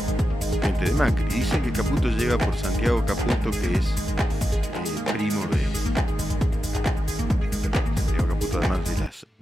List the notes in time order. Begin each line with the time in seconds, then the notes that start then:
Already playing: G#2 D#3
0.08 G#1 G#3, closed hi-hat, shaker
0.19 G#4, kick, closed hi-hat, shaker
0.30 G#1 A#3
0.41 G#1 G#3, open hi-hat, shaker
0.52 G#1 G#4, closed hi-hat, shaker
0.63 G#3, kick, clap, closed hi-hat, shaker
0.75 G#1 G#3, shaker
0.86 G#1 G#4, kick, open hi-hat, shaker
0.97 G#1 A#3, closed hi-hat, shaker
1.08 G#3, kick, closed hi-hat, shaker
1.19 G#1 G#4, shaker
1.30 G#1 G#3, open hi-hat, shaker
1.41 G#1 G#3, closed hi-hat, shaker
1.52 G#4, kick, clap, closed hi-hat, shaker
1.63 G#1 A#3, shaker
1.74 G#1 G#3, open hi-hat, shaker
1.86 G#1 G#4, closed hi-hat, shaker
1.97 G#3, kick, closed hi-hat, shaker
2.08 G#1 G#3
2.19 G#1 G#4, open hi-hat, shaker
2.30 G#1 A#3, closed hi-hat, shaker
2.41 G#3, kick, clap, closed hi-hat, shaker
2.52 G#1 G#4, shaker
2.63 G#1 G#3, open hi-hat, shaker
2.74 G#1 G#3, closed hi-hat, shaker
2.85 G#4, kick, closed hi-hat, shaker
2.97 G#1 A#3, shaker
3.08 G#1 G#3, open hi-hat, shaker
3.19 G#1 G#4, clap, closed hi-hat, shaker
3.30 G#3, kick, clap, closed hi-hat, shaker
3.41 G#1 G#3, shaker
3.52 G#1 G#4, open hi-hat, shaker
3.63 G#1 A#3, closed hi-hat, shaker
3.74 G#3, kick, closed hi-hat, shaker
3.86 G#1 G#4, shaker
3.97 G#1 G#3, open hi-hat, shaker
4.08 G#1 G#3, closed hi-hat, shaker
4.19 G#4, kick, clap, closed hi-hat, shaker
4.30 G#1 A#3, open hi-hat, shaker
4.41 G#1 G#3, kick, open hi-hat, shaker
4.52 G#1 G#4, closed hi-hat, shaker
4.63 G#3, closed hi-hat, shaker
4.74 G#3, clap, shaker
4.85 G#4, open hi-hat, shaker
4.97 A#3, closed hi-hat, shaker
5.08 G#3, clap, closed hi-hat, shaker
5.19 G#4, shaker
5.30 G#3, open hi-hat, shaker
5.41 G#3, closed hi-hat, shaker
5.52 G#2 D#3 G#3, kick, closed hi-hat, crash, shaker
5.63 G#1 G#3
5.74 G#1 G#4, open hi-hat, shaker
5.86 G#1 A#3, closed hi-hat, shaker
5.97 G#3, kick, clap, closed hi-hat, shaker
6.08 G#1 G#4, shaker
6.19 G#1 G#3, open hi-hat, shaker
6.30 G#1 G#3, closed hi-hat, shaker
6.41 G#4, kick, closed hi-hat, shaker
6.52 G#1 A#3, shaker
6.63 G#1 G#3, open hi-hat, shaker
6.75 G#1 G#4, clap, closed hi-hat, shaker
6.86 G#3, kick, clap, closed hi-hat, shaker
6.97 G#1 G#3, shaker
7.08 G#1 G#4, open hi-hat, shaker
7.19 G#1 A#3, closed hi-hat, shaker
7.30 G#3, kick, closed hi-hat, shaker
7.41 G#1 G#4
7.52 G#1 G#3, open hi-hat, shaker
7.63 G#1 G#3, closed hi-hat, shaker
7.74 G#4, kick, clap, closed hi-hat, shaker
7.86 G#1 A#3, shaker
7.97 G#1 G#3, kick, open hi-hat, shaker
8.08 G#1 G#4, closed hi-hat, shaker
8.19 G#3, kick, closed hi-hat, shaker
8.30 G#1 G#3, shaker
8.41 G#1 G#4, open hi-hat, shaker
8.52 G#1 A#3, closed hi-hat, shaker
8.63 G#3, kick, clap, closed hi-hat, shaker
8.75 G#1 G#4, shaker
8.86 G#1 G#3, open hi-hat, shaker
8.97 G#1 G#3, closed hi-hat, shaker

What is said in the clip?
son gente de Macri. Dicen que Caputo llega por Santiago Caputo, que es eh, primo de, Perdón, Santiago Caputo, además de, las,